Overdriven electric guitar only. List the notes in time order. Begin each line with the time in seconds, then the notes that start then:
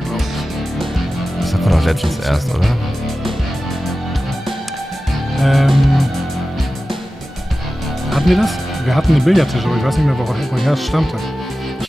Already playing: A2
0.20 D2
0.96 F2
1.70 C3
2.62 D2
3.40 F2
4.15 C3
5.07 D2
5.83 F2
6.58 C3
7.51 D2
8.27 F2
9.03 C3
9.35 C3
9.64 A2
9.97 C3
10.26 E4
10.57 C5
10.88 G4
11.20 C4
11.51 E4
11.81 C4